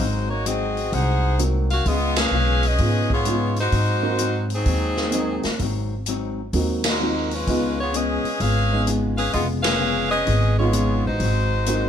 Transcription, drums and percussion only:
0, 0, Header, 1, 2, 480
1, 0, Start_track
1, 0, Tempo, 467290
1, 1915, Time_signature, 4, 2, 24, 8
1, 12204, End_track
2, 0, Start_track
2, 0, Title_t, "Drums"
2, 0, Note_on_c, 9, 36, 34
2, 99, Note_off_c, 9, 36, 0
2, 472, Note_on_c, 9, 42, 56
2, 575, Note_off_c, 9, 42, 0
2, 790, Note_on_c, 9, 46, 31
2, 893, Note_off_c, 9, 46, 0
2, 953, Note_on_c, 9, 46, 45
2, 955, Note_on_c, 9, 36, 32
2, 1056, Note_off_c, 9, 46, 0
2, 1058, Note_off_c, 9, 36, 0
2, 1430, Note_on_c, 9, 42, 48
2, 1533, Note_off_c, 9, 42, 0
2, 1749, Note_on_c, 9, 46, 35
2, 1851, Note_off_c, 9, 46, 0
2, 1908, Note_on_c, 9, 46, 43
2, 1912, Note_on_c, 9, 36, 33
2, 2010, Note_off_c, 9, 46, 0
2, 2014, Note_off_c, 9, 36, 0
2, 2222, Note_on_c, 9, 51, 58
2, 2227, Note_on_c, 9, 38, 76
2, 2325, Note_off_c, 9, 51, 0
2, 2330, Note_off_c, 9, 38, 0
2, 2700, Note_on_c, 9, 46, 36
2, 2803, Note_off_c, 9, 46, 0
2, 2859, Note_on_c, 9, 46, 46
2, 2867, Note_on_c, 9, 36, 32
2, 2962, Note_off_c, 9, 46, 0
2, 2970, Note_off_c, 9, 36, 0
2, 3185, Note_on_c, 9, 36, 44
2, 3288, Note_off_c, 9, 36, 0
2, 3340, Note_on_c, 9, 42, 52
2, 3443, Note_off_c, 9, 42, 0
2, 3660, Note_on_c, 9, 46, 36
2, 3763, Note_off_c, 9, 46, 0
2, 3822, Note_on_c, 9, 46, 42
2, 3825, Note_on_c, 9, 36, 31
2, 3925, Note_off_c, 9, 46, 0
2, 3928, Note_off_c, 9, 36, 0
2, 4299, Note_on_c, 9, 42, 54
2, 4402, Note_off_c, 9, 42, 0
2, 4622, Note_on_c, 9, 46, 37
2, 4724, Note_off_c, 9, 46, 0
2, 4783, Note_on_c, 9, 46, 45
2, 4787, Note_on_c, 9, 36, 36
2, 4886, Note_off_c, 9, 46, 0
2, 4890, Note_off_c, 9, 36, 0
2, 5102, Note_on_c, 9, 38, 44
2, 5205, Note_off_c, 9, 38, 0
2, 5259, Note_on_c, 9, 42, 53
2, 5362, Note_off_c, 9, 42, 0
2, 5581, Note_on_c, 9, 46, 32
2, 5586, Note_on_c, 9, 38, 49
2, 5683, Note_off_c, 9, 46, 0
2, 5688, Note_off_c, 9, 38, 0
2, 5746, Note_on_c, 9, 46, 43
2, 5752, Note_on_c, 9, 36, 31
2, 5849, Note_off_c, 9, 46, 0
2, 5855, Note_off_c, 9, 36, 0
2, 6225, Note_on_c, 9, 42, 50
2, 6328, Note_off_c, 9, 42, 0
2, 6709, Note_on_c, 9, 46, 45
2, 6715, Note_on_c, 9, 36, 34
2, 6812, Note_off_c, 9, 46, 0
2, 6818, Note_off_c, 9, 36, 0
2, 7024, Note_on_c, 9, 51, 60
2, 7029, Note_on_c, 9, 38, 71
2, 7127, Note_off_c, 9, 51, 0
2, 7132, Note_off_c, 9, 38, 0
2, 7511, Note_on_c, 9, 46, 38
2, 7614, Note_off_c, 9, 46, 0
2, 7675, Note_on_c, 9, 46, 43
2, 7677, Note_on_c, 9, 36, 31
2, 7778, Note_off_c, 9, 46, 0
2, 7780, Note_off_c, 9, 36, 0
2, 8156, Note_on_c, 9, 42, 52
2, 8259, Note_off_c, 9, 42, 0
2, 8475, Note_on_c, 9, 46, 33
2, 8578, Note_off_c, 9, 46, 0
2, 8630, Note_on_c, 9, 46, 46
2, 8636, Note_on_c, 9, 36, 32
2, 8733, Note_off_c, 9, 46, 0
2, 8739, Note_off_c, 9, 36, 0
2, 9111, Note_on_c, 9, 42, 57
2, 9214, Note_off_c, 9, 42, 0
2, 9429, Note_on_c, 9, 46, 37
2, 9531, Note_off_c, 9, 46, 0
2, 9587, Note_on_c, 9, 46, 39
2, 9595, Note_on_c, 9, 36, 30
2, 9690, Note_off_c, 9, 46, 0
2, 9698, Note_off_c, 9, 36, 0
2, 9904, Note_on_c, 9, 51, 61
2, 9909, Note_on_c, 9, 38, 72
2, 10006, Note_off_c, 9, 51, 0
2, 10011, Note_off_c, 9, 38, 0
2, 10545, Note_on_c, 9, 46, 45
2, 10553, Note_on_c, 9, 36, 31
2, 10648, Note_off_c, 9, 46, 0
2, 10655, Note_off_c, 9, 36, 0
2, 11023, Note_on_c, 9, 42, 54
2, 11126, Note_off_c, 9, 42, 0
2, 11503, Note_on_c, 9, 46, 48
2, 11510, Note_on_c, 9, 36, 31
2, 11606, Note_off_c, 9, 46, 0
2, 11612, Note_off_c, 9, 36, 0
2, 11981, Note_on_c, 9, 42, 57
2, 12084, Note_off_c, 9, 42, 0
2, 12204, End_track
0, 0, End_of_file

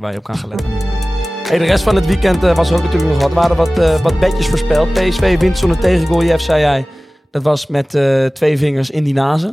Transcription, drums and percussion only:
0, 0, Header, 1, 2, 480
1, 0, Start_track
1, 0, Key_signature, -2, "minor"
1, 0, Tempo, 437956
1, 647, Time_signature, 4, 2, 24, 8
1, 9382, End_track
2, 0, Start_track
2, 0, Title_t, "Drums"
2, 645, Note_on_c, 9, 42, 82
2, 646, Note_on_c, 9, 36, 122
2, 754, Note_off_c, 9, 42, 0
2, 756, Note_off_c, 9, 36, 0
2, 886, Note_on_c, 9, 42, 81
2, 995, Note_off_c, 9, 42, 0
2, 1124, Note_on_c, 9, 42, 88
2, 1233, Note_off_c, 9, 42, 0
2, 1365, Note_on_c, 9, 42, 85
2, 1475, Note_off_c, 9, 42, 0
2, 1604, Note_on_c, 9, 42, 86
2, 1606, Note_on_c, 9, 39, 124
2, 1714, Note_off_c, 9, 42, 0
2, 1716, Note_off_c, 9, 39, 0
2, 1846, Note_on_c, 9, 36, 99
2, 1847, Note_on_c, 9, 42, 88
2, 1955, Note_off_c, 9, 36, 0
2, 1957, Note_off_c, 9, 42, 0
2, 2085, Note_on_c, 9, 36, 97
2, 2087, Note_on_c, 9, 42, 82
2, 2195, Note_off_c, 9, 36, 0
2, 2197, Note_off_c, 9, 42, 0
2, 2326, Note_on_c, 9, 36, 97
2, 2326, Note_on_c, 9, 42, 78
2, 2436, Note_off_c, 9, 36, 0
2, 2436, Note_off_c, 9, 42, 0
2, 2446, Note_on_c, 9, 42, 47
2, 2556, Note_off_c, 9, 42, 0
2, 2566, Note_on_c, 9, 42, 81
2, 2567, Note_on_c, 9, 36, 124
2, 2675, Note_off_c, 9, 42, 0
2, 2676, Note_off_c, 9, 36, 0
2, 2807, Note_on_c, 9, 42, 80
2, 2916, Note_off_c, 9, 42, 0
2, 3044, Note_on_c, 9, 42, 89
2, 3154, Note_off_c, 9, 42, 0
2, 3286, Note_on_c, 9, 42, 86
2, 3395, Note_off_c, 9, 42, 0
2, 3525, Note_on_c, 9, 42, 85
2, 3527, Note_on_c, 9, 39, 120
2, 3634, Note_off_c, 9, 42, 0
2, 3636, Note_off_c, 9, 39, 0
2, 3767, Note_on_c, 9, 36, 99
2, 3767, Note_on_c, 9, 39, 72
2, 3768, Note_on_c, 9, 42, 86
2, 3876, Note_off_c, 9, 36, 0
2, 3876, Note_off_c, 9, 39, 0
2, 3878, Note_off_c, 9, 42, 0
2, 4008, Note_on_c, 9, 42, 80
2, 4117, Note_off_c, 9, 42, 0
2, 4127, Note_on_c, 9, 36, 99
2, 4236, Note_off_c, 9, 36, 0
2, 4247, Note_on_c, 9, 42, 79
2, 4250, Note_on_c, 9, 46, 85
2, 4356, Note_off_c, 9, 42, 0
2, 4359, Note_off_c, 9, 46, 0
2, 4366, Note_on_c, 9, 42, 47
2, 4476, Note_off_c, 9, 42, 0
2, 4486, Note_on_c, 9, 42, 82
2, 4487, Note_on_c, 9, 36, 124
2, 4595, Note_off_c, 9, 42, 0
2, 4596, Note_off_c, 9, 36, 0
2, 4727, Note_on_c, 9, 42, 79
2, 4836, Note_off_c, 9, 42, 0
2, 4965, Note_on_c, 9, 42, 89
2, 5074, Note_off_c, 9, 42, 0
2, 5206, Note_on_c, 9, 42, 86
2, 5315, Note_off_c, 9, 42, 0
2, 5444, Note_on_c, 9, 42, 86
2, 5447, Note_on_c, 9, 39, 117
2, 5554, Note_off_c, 9, 42, 0
2, 5556, Note_off_c, 9, 39, 0
2, 5687, Note_on_c, 9, 36, 100
2, 5688, Note_on_c, 9, 42, 90
2, 5796, Note_off_c, 9, 36, 0
2, 5798, Note_off_c, 9, 42, 0
2, 5926, Note_on_c, 9, 36, 99
2, 5927, Note_on_c, 9, 42, 82
2, 6036, Note_off_c, 9, 36, 0
2, 6037, Note_off_c, 9, 42, 0
2, 6167, Note_on_c, 9, 36, 96
2, 6167, Note_on_c, 9, 42, 83
2, 6276, Note_off_c, 9, 42, 0
2, 6277, Note_off_c, 9, 36, 0
2, 6287, Note_on_c, 9, 42, 46
2, 6396, Note_off_c, 9, 42, 0
2, 6405, Note_on_c, 9, 42, 80
2, 6407, Note_on_c, 9, 36, 124
2, 6515, Note_off_c, 9, 42, 0
2, 6516, Note_off_c, 9, 36, 0
2, 6647, Note_on_c, 9, 42, 47
2, 6726, Note_off_c, 9, 42, 0
2, 6726, Note_on_c, 9, 42, 66
2, 6806, Note_off_c, 9, 42, 0
2, 6806, Note_on_c, 9, 42, 80
2, 6883, Note_off_c, 9, 42, 0
2, 6883, Note_on_c, 9, 42, 89
2, 6993, Note_off_c, 9, 42, 0
2, 7125, Note_on_c, 9, 42, 83
2, 7235, Note_off_c, 9, 42, 0
2, 9382, End_track
0, 0, End_of_file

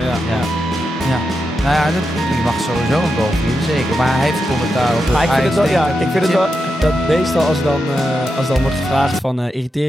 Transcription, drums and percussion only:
0, 0, Header, 1, 2, 480
1, 0, Start_track
1, 0, Tempo, 580833
1, 1311, Time_signature, 3, 2, 24, 8
1, 7595, End_track
2, 0, Start_track
2, 0, Title_t, "Drums"
2, 112, Note_on_c, 9, 38, 92
2, 194, Note_off_c, 9, 38, 0
2, 354, Note_on_c, 9, 38, 91
2, 354, Note_on_c, 9, 42, 74
2, 437, Note_off_c, 9, 38, 0
2, 437, Note_off_c, 9, 42, 0
2, 594, Note_on_c, 9, 38, 95
2, 676, Note_off_c, 9, 38, 0
2, 832, Note_on_c, 9, 38, 84
2, 832, Note_on_c, 9, 42, 70
2, 915, Note_off_c, 9, 38, 0
2, 915, Note_off_c, 9, 42, 0
2, 1072, Note_on_c, 9, 38, 102
2, 1155, Note_off_c, 9, 38, 0
2, 1312, Note_on_c, 9, 36, 111
2, 1312, Note_on_c, 9, 38, 94
2, 1395, Note_off_c, 9, 36, 0
2, 1395, Note_off_c, 9, 38, 0
2, 1431, Note_on_c, 9, 38, 102
2, 1514, Note_off_c, 9, 38, 0
2, 1552, Note_on_c, 9, 38, 102
2, 1635, Note_off_c, 9, 38, 0
2, 1669, Note_on_c, 9, 38, 95
2, 1752, Note_off_c, 9, 38, 0
2, 1788, Note_on_c, 9, 38, 85
2, 1871, Note_off_c, 9, 38, 0
2, 1911, Note_on_c, 9, 38, 103
2, 1994, Note_off_c, 9, 38, 0
2, 2031, Note_on_c, 9, 38, 110
2, 2113, Note_off_c, 9, 38, 0
2, 2148, Note_on_c, 9, 38, 100
2, 2231, Note_off_c, 9, 38, 0
2, 2267, Note_on_c, 9, 38, 95
2, 2350, Note_off_c, 9, 38, 0
2, 2390, Note_on_c, 9, 38, 104
2, 2472, Note_off_c, 9, 38, 0
2, 2512, Note_on_c, 9, 38, 104
2, 2595, Note_off_c, 9, 38, 0
2, 2636, Note_on_c, 9, 38, 112
2, 2718, Note_off_c, 9, 38, 0
2, 2753, Note_on_c, 9, 36, 106
2, 2753, Note_on_c, 9, 38, 104
2, 2836, Note_off_c, 9, 36, 0
2, 2836, Note_off_c, 9, 38, 0
2, 2873, Note_on_c, 9, 38, 111
2, 2956, Note_off_c, 9, 38, 0
2, 2994, Note_on_c, 9, 38, 119
2, 3076, Note_off_c, 9, 38, 0
2, 3115, Note_on_c, 9, 38, 102
2, 3198, Note_off_c, 9, 38, 0
2, 3235, Note_on_c, 9, 38, 107
2, 3318, Note_off_c, 9, 38, 0
2, 3355, Note_on_c, 9, 38, 115
2, 3438, Note_off_c, 9, 38, 0
2, 3479, Note_on_c, 9, 38, 117
2, 3562, Note_off_c, 9, 38, 0
2, 3596, Note_on_c, 9, 38, 117
2, 3655, Note_off_c, 9, 38, 0
2, 3655, Note_on_c, 9, 38, 105
2, 3717, Note_off_c, 9, 38, 0
2, 3717, Note_on_c, 9, 38, 105
2, 3773, Note_off_c, 9, 38, 0
2, 3773, Note_on_c, 9, 38, 106
2, 3834, Note_off_c, 9, 38, 0
2, 3834, Note_on_c, 9, 38, 107
2, 3892, Note_off_c, 9, 38, 0
2, 3892, Note_on_c, 9, 38, 116
2, 3950, Note_off_c, 9, 38, 0
2, 3950, Note_on_c, 9, 38, 111
2, 4008, Note_off_c, 9, 38, 0
2, 4008, Note_on_c, 9, 38, 119
2, 4071, Note_off_c, 9, 38, 0
2, 4071, Note_on_c, 9, 38, 127
2, 4128, Note_off_c, 9, 38, 0
2, 4128, Note_on_c, 9, 38, 120
2, 4192, Note_on_c, 9, 49, 124
2, 4193, Note_on_c, 9, 36, 118
2, 4211, Note_off_c, 9, 38, 0
2, 4275, Note_off_c, 9, 49, 0
2, 4276, Note_off_c, 9, 36, 0
2, 4676, Note_on_c, 9, 38, 86
2, 4676, Note_on_c, 9, 51, 78
2, 4759, Note_off_c, 9, 38, 0
2, 4759, Note_off_c, 9, 51, 0
2, 5153, Note_on_c, 9, 38, 85
2, 5153, Note_on_c, 9, 51, 79
2, 5235, Note_off_c, 9, 38, 0
2, 5235, Note_off_c, 9, 51, 0
2, 5395, Note_on_c, 9, 51, 83
2, 5478, Note_off_c, 9, 51, 0
2, 5634, Note_on_c, 9, 36, 116
2, 5635, Note_on_c, 9, 51, 81
2, 5716, Note_off_c, 9, 36, 0
2, 5718, Note_off_c, 9, 51, 0
2, 6113, Note_on_c, 9, 38, 77
2, 6113, Note_on_c, 9, 51, 74
2, 6196, Note_off_c, 9, 38, 0
2, 6196, Note_off_c, 9, 51, 0
2, 6591, Note_on_c, 9, 38, 86
2, 6591, Note_on_c, 9, 51, 79
2, 6673, Note_off_c, 9, 38, 0
2, 6673, Note_off_c, 9, 51, 0
2, 6831, Note_on_c, 9, 51, 85
2, 6914, Note_off_c, 9, 51, 0
2, 7074, Note_on_c, 9, 36, 117
2, 7075, Note_on_c, 9, 51, 86
2, 7156, Note_off_c, 9, 36, 0
2, 7158, Note_off_c, 9, 51, 0
2, 7552, Note_on_c, 9, 38, 88
2, 7552, Note_on_c, 9, 51, 81
2, 7595, Note_off_c, 9, 38, 0
2, 7595, Note_off_c, 9, 51, 0
2, 7595, End_track
0, 0, End_of_file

